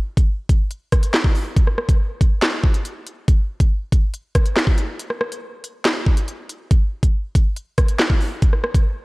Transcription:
0.17 kick, closed hi-hat
0.49 kick, closed hi-hat
0.71 closed hi-hat
0.92 kick, cross-stick, closed hi-hat
1.03 closed hi-hat
1.14 snare, clap
1.24 kick
1.35 open hi-hat
1.57 kick, closed hi-hat
1.67 cross-stick
1.78 cross-stick
1.89 kick, closed hi-hat
2.21 kick, closed hi-hat
2.42 snare, clap, closed hi-hat
2.64 kick
2.74 closed hi-hat
2.85 closed hi-hat
3.07 closed hi-hat
3.28 kick, closed hi-hat
3.60 kick, closed hi-hat
3.92 kick, closed hi-hat
4.14 closed hi-hat
4.35 kick, cross-stick, closed hi-hat
4.46 closed hi-hat
4.57 snare, clap
4.67 kick
4.78 closed hi-hat
4.99 closed hi-hat
5.10 cross-stick
5.21 cross-stick
5.32 closed hi-hat
5.64 closed hi-hat
5.85 snare, clap, closed hi-hat
6.07 kick
6.17 closed hi-hat
6.28 closed hi-hat
6.49 closed hi-hat
6.71 kick, closed hi-hat
7.03 kick, closed hi-hat
7.35 kick, closed hi-hat
7.56 closed hi-hat
7.78 kick, cross-stick, closed hi-hat
7.88 closed hi-hat
7.99 snare, clap
8.10 kick
8.21 open hi-hat
8.42 kick, closed hi-hat
8.53 cross-stick
8.64 cross-stick
8.74 kick, closed hi-hat

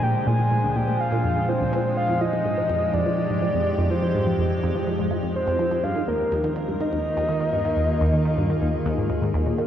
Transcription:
Already playing: A#2 F3 G#3 D4 C5
0.03 A#2 G5
0.27 A#2 G#5
0.39 A#2
0.51 A#2
0.64 D2
0.76 A#2 G5
0.88 A#2
1.00 F5
1.12 A#2
1.24 F2
1.36 D3
1.49 F3 C5
1.61 D2
1.73 F3
1.97 F2 D#4 G4 F5
2.09 F2
2.21 F3 D#5
2.33 F3
2.45 G#2
2.58 F3
2.70 F2
2.94 F2 D5
3.06 F3
3.18 F3
3.30 G#2
3.42 F3
3.54 F2
3.78 F2
3.90 F3 C5
4.03 F3
4.15 G#2
4.27 F3
4.39 F2
4.63 F2
4.75 F3
4.87 F3
4.99 G#2
5.11 F3
5.23 F2
5.36 C5
5.47 F2
5.59 F3
5.72 F3
5.84 D#2 G2 D#3 A#3 F4 A#4 F5
5.96 D#3
6.08 D#2 A#4
6.32 D#2
6.44 D#3
6.56 D#3
6.68 G2
6.81 D#3 D#5
6.93 D#2
7.17 D#2
7.29 D#3
7.41 D#3
7.53 G2
7.65 D#3
7.77 D#2 G#4
8.01 D#2
8.14 D#3
8.26 D#3
8.38 G2
8.50 D#3
8.62 D#2
8.86 D#2
8.98 G#2
9.10 D#2
9.22 G#2
9.34 D#2
9.46 A#2
9.58 D#3

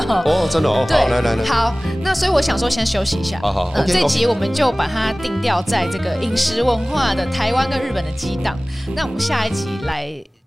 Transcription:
Already playing: G1 B3 D4 G4 A4
0.10 B4, short guiro
0.26 G1 D5, long guiro
0.42 high conga
0.57 G2 B3 D4 G4, high conga, low conga, short guiro
0.74 G4, short guiro
0.89 C2, long guiro
1.05 C4 E4 G4
1.21 C4 E4 G4, high conga, short guiro
1.36 A4, short guiro
1.53 C2, long guiro
1.68 G4, high conga
1.84 E2 C4 E4 G4, high conga, short guiro
2.01 E4, short guiro
2.16 C2, long guiro
2.32 C4 E4 G4, low conga
2.48 C4 E4 A4, high conga, short guiro
2.64 short guiro
2.81 C2, long guiro
3.12 E2 C4 E4 A4, high conga, low conga, short guiro
3.28 short guiro
3.44 C2, high conga, long guiro
3.76 C4 E4 G4, high conga, short guiro
3.91 C4 E4 A4, short guiro
4.07 G2, high conga, long guiro
4.24 D#4
4.39 G2 C4 E4 G4, high conga, short guiro
4.56 D#4, short guiro
4.72 C2 G4, high conga, long guiro
4.87 D#4
5.03 C4 E4 G4, high conga, short guiro
5.19 C4 E4 G4, short guiro
5.35 G2, high conga, long guiro
5.67 G2 C4 E4 A4, high conga, low conga, short guiro
5.82 A#4, short guiro
5.99 F2 D#4, high conga, long guiro
6.15 C4
6.30 C4 F4 A4 C5, high conga, short guiro
6.46 C4 D#4 F4 A4, short guiro
6.62 C2 C4, high conga, long guiro
6.77 C5
6.94 C2 C4 D#4 F4 A4, high conga, short guiro
7.10 C4, short guiro
7.25 F2 C4, high conga, long guiro
7.58 C4 F4 A4, high conga, short guiro
7.74 C4 F4 A4, short guiro
7.90 C2, high conga, long guiro
8.22 C2 C4 F4 B4, high conga, low conga, short guiro
8.38 low conga, short guiro
8.54 C2, high conga, long guiro
8.87 C4 E4 G4, high conga, short guiro
9.03 C4 E4 A4, short guiro
9.19 G2 A#4, high conga, long guiro
9.50 G2 C4 E4 G4, high conga, short guiro
9.66 G4, short guiro
9.82 C2 A#4, high conga, long guiro

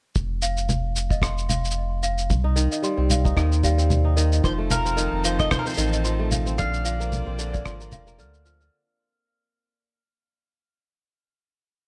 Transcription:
0.15 F1, kick, cabasa
0.42 F5, cabasa
0.57 cabasa
0.69 low conga, cabasa
0.96 cabasa
1.11 D#5, kick, cabasa
1.22 C6, kick, cross-stick, cabasa
1.38 cabasa
1.49 F5, low conga, cabasa
1.65 cabasa
1.71 cabasa
2.03 F5, cabasa
2.18 cabasa
2.30 C2, kick, low conga, cabasa
2.44 D#4
2.56 D#3, cabasa
2.72 D#5, cabasa
2.83 G3 C6, cabasa
2.97 C2 C4
3.10 F5, low conga, cabasa
3.25 D#4, kick, cabasa
3.36 D#2 D#3, kick, cross-stick, cabasa
3.52 cabasa
3.63 G3 F5, kick, cabasa
3.78 C4, cabasa
3.90 low conga, cabasa
4.05 D#4
4.17 D#3, cabasa
4.32 D#5, cabasa
4.43 F1 F3 C4 D#4 C5 A5 C6, kick, cabasa
4.58 A3
4.71 A#4 F5, low conga, cabasa
4.85 C4, cabasa
4.97 D#3, cabasa
5.13 F1
5.24 F3 C5 F5, cabasa
5.39 A3 D#5, kick, cabasa
5.51 C5, kick, cross-stick, low conga, cabasa
5.59 A#4
5.66 C4 C5, cabasa
5.69 cabasa
5.74 D#3, cabasa
5.78 A1, cabasa
5.83 cabasa
5.87 cabasa
5.93 D#5, cabasa
6.05 F3 C6, cabasa
6.19 A3
6.31 F5, low conga, cabasa
6.46 C4, cabasa
6.58 A#1 D3 A#3 F4 C5 D5 F5, kick, cabasa
6.73 cabasa
6.85 F3 F5, cabasa
7.00 A#3, cabasa
7.12 low conga, cabasa
7.26 A#1 C4
7.39 D3, cabasa
7.53 D5, kick, cabasa
7.66 G#1 F3 C6, kick, cross-stick, cabasa
7.80 A#3, cabasa
7.92 F1 C4 F5, kick, low conga, cabasa
8.07 A#3, cabasa
8.18 D2 D3 F6, cabasa
8.34 cabasa
8.45 F3 F6, cabasa
8.60 D3 F6, cabasa

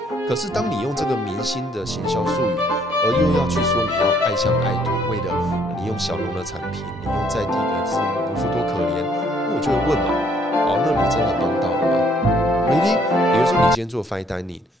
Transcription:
0.10 C4 G#4 F5 G#5
0.53 G#1 G#2 F4 F5
0.96 C4 G4 G#4 F5 G5
1.28 F4 F5
1.39 C4 G#4 F5
1.83 F1 F2
2.03 A4 A5
2.24 D4 A4 C5 A5 C6
2.58 D5 D6
2.69 D4 A4 C5 A5 C6
2.90 D5 D6
3.12 F1 F2 C5 C6
3.34 B4 B5
3.55 D4 G4 D5 B5 D6
3.88 E5 E6
3.99 D4 G4 D5 B5 D6
4.21 E5 E6
4.30 C5 C6
4.42 E1 E2
4.63 G4 G5
4.85 E4 G4 B4 B5 C6
5.18 C5 C6
5.30 F1 F2 D4 A4 A5 C6
5.51 F4 F5
5.73 G1 G2 G4 G5
6.17 E4 C5 G5
6.39 B5
6.61 G1 G2 D4 B4
6.73 C6
6.83 B5
7.05 C2 C3 E3 G3 C4 C5 E5 G5
7.48 E3 A3 C4 E4 C5 F5 A5
7.92 E3 G3 C4 G4 C5 E5 G5
8.14 E3 G4 C5 E5
8.35 C2 C3 F3 D4 A4 D5 F5
8.79 D3 F3 D4 F4 A4 D5 F5
9.12 F3 A4 D5 F5
9.22 D3 F3 D4 F4 A4 D5
9.66 B1 B2 G3 B4 D5 E5 G5
10.08 F3 B3 D4 D5 G5 B5
10.52 F3 A3 D4 C5 D5 F5 A5
10.74 F3 A4 D5 F5
10.95 C2 C3 E3 G3 C5 E5 G5
11.17 F3 A4 D5 F5
11.39 E3 C4 G4 C5 E5
11.71 G3 B4 E5 G5
11.82 E3 C4 G4 C5 E5
12.25 A1 A2 F3 A4 C5 F5
12.66 F3 G3 C4 B4 C5 E5 G5
13.05 G5
13.10 F3 C4 A4 C5 D5 F5
13.53 F1 F2 A3 C4 C5 F5 A5

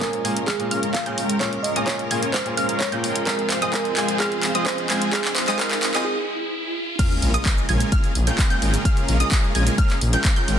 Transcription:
Already playing: A#2 G#3 A#3 C#4 F4 G#4 A#4 D#5 D#6, riser
0.00 A#4, kick, clap, closed hi-hat
0.13 closed hi-hat
0.24 A#2 G#3 A#3 C#4 F4 G#4 A#4 G#5 G#6, open hi-hat
0.37 closed hi-hat
0.46 G#3 G#4 F6, kick, clap, closed hi-hat
0.59 A#2 A#3 C#4 F4 G#4, closed hi-hat
0.71 G#3 C#4 F4 A#4 F5 F6, open hi-hat
0.83 closed hi-hat
0.93 F5, kick, clap, closed hi-hat
1.06 A#2 G#3 A#3 C#4 F4 G#4 A#4 G5 G6, closed hi-hat
1.18 open hi-hat
1.30 closed hi-hat
1.40 A#2 A#3 C#4 F4 G#4 A#4 C#5 F5 F6, kick, clap, closed hi-hat
1.53 closed hi-hat
1.63 D#5, open hi-hat
1.76 A#2 G#3 A#3 C#4 F4 G#4 A#4 D#5 D#6, closed hi-hat
1.86 C#5, kick, clap, closed hi-hat
1.99 closed hi-hat
2.10 A#2 G#3 A#3 C#4 F4 G#4 A#4 G#5 G#6, open hi-hat
2.23 closed hi-hat
2.33 G#3 F4 A#4 C5 F5 F6, kick, clap, closed hi-hat
2.45 A#2 A#3 C#4 F4 G#4, closed hi-hat
2.57 G#3 C#4 F4 A#4 F5 F6, open hi-hat
2.69 closed hi-hat
2.79 C#5, kick, clap, closed hi-hat
2.92 A#2 G#3 A#3 C#4 F4 G#4 A#4 G5 G6, closed hi-hat
3.04 open hi-hat
3.16 closed hi-hat
3.26 F3 G#3 C4 F4 G#4 A#4 F5 F6, kick, clap, closed hi-hat
3.39 closed hi-hat
3.49 C5, clap, open hi-hat
3.61 G#3 C4 F4 G#4 C5 D#5 D#6, closed hi-hat
3.72 A#4, kick, clap, closed hi-hat
3.85 closed hi-hat
3.96 G#3 C4 F4 G#4 C5 G#5 G#6, clap, open hi-hat
4.08 closed hi-hat
4.18 G#3 C4 F4 G#4 F6, kick, clap, closed hi-hat
4.32 closed hi-hat
4.43 clap, open hi-hat
4.54 G#3 C4 F4 G#4 C5 D#5 D#6, closed hi-hat
4.65 C5, kick, clap, closed hi-hat
4.78 closed hi-hat
4.89 G#3 C4 F4 G#4 C5 G#5 G#6, clap, open hi-hat
5.02 closed hi-hat
5.12 G#3 C4 F4 G#4 C5 F5 F6, kick, clap, closed hi-hat
5.25 clap, closed hi-hat
5.35 C5, clap, open hi-hat
5.47 G#3 C4 F4 G#4 C5 D#5 D#6, clap, closed hi-hat
5.58 G#3 C4 F4 G#4 A#4 F6, kick, clap, closed hi-hat
5.71 clap, closed hi-hat
5.83 clap, open hi-hat
5.94 G#3 C4 F4 G#4 C5 D#5 D#6, clap, closed hi-hat
6.04 G#4
6.99 C#3 G#3 A#3 C#4 F4 G#4 A#4 F5 F6, kick, closed hi-hat, crash, sub drop, cabasa
7.11 cabasa
7.22 A#1, open hi-hat
7.34 G#3 C#4 F4 A#4 D#5 D#6, closed hi-hat, cabasa
7.46 kick, clap, closed hi-hat, cabasa
7.58 cabasa
7.69 A#1 G#3 C#4 F4 A#4 G#5 G#6, open hi-hat
7.80 closed hi-hat, cabasa
7.92 F4 A#4 F5 F6, kick, closed hi-hat, cabasa
8.04 closed hi-hat, cabasa
8.15 A#1, open hi-hat
8.27 G#3 C#4 F4 A#4 G5 G6, closed hi-hat, cabasa
8.39 kick, clap, closed hi-hat, cabasa
8.50 G#3 C#4 F4 A#4 G5 G6, closed hi-hat, cabasa
8.62 G#1, open hi-hat
8.74 closed hi-hat, cabasa
8.85 G#3 C#4 F4 A#4 F5 F6, kick, closed hi-hat, cabasa
8.97 closed hi-hat, cabasa
9.08 A#1, open hi-hat
9.20 G#3 C#4 F4 A#4 D#5 D#6, closed hi-hat, cabasa
9.32 kick, clap, closed hi-hat, cabasa
9.44 cabasa
9.55 A#1 G#3 C#4 F4 A#4 G#5 G#6, open hi-hat
9.67 closed hi-hat, cabasa
9.78 G#3 C#4 A#4 F6, kick, closed hi-hat, cabasa
9.90 clap, closed hi-hat, cabasa
10.01 A#1, open hi-hat
10.13 G#3 C#4 F4 A#4 G5 G6, closed hi-hat, cabasa
10.25 kick, clap, closed hi-hat, cabasa
10.36 G#3 C#4 F4 A#4 G5 G6, closed hi-hat, cabasa
10.48 G#1, open hi-hat

